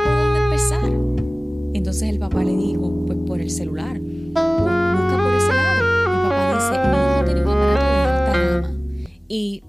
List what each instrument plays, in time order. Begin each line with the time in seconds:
Already playing: tenor saxophone G#4
0.05 upright bass B1
0.82 tine electric piano A3 B3 D4 F#4 B4
1.18 upright bass D2
2.31 upright bass E2, tine electric piano F#3 B3 D4 E4 G#4
4.36 tenor saxophone E4
4.58 upright bass F#2, tine electric piano F#3 A#3 C#4 F4 G#4
4.67 tenor saxophone F4
4.93 tenor saxophone F#4
5.19 tenor saxophone G#4
5.51 tenor saxophone C5
5.81 tenor saxophone A#4
6.07 tenor saxophone F#4
6.31 tenor saxophone C#4
6.53 tenor saxophone A#3
6.72 tenor saxophone C4
6.84 upright bass C#2, tine electric piano A#3 C4 F#4
6.94 tenor saxophone C#4
7.22 tenor saxophone F3
7.46 tenor saxophone G#3
7.76 tenor saxophone C#4
8.06 tenor saxophone C4
8.34 tenor saxophone F3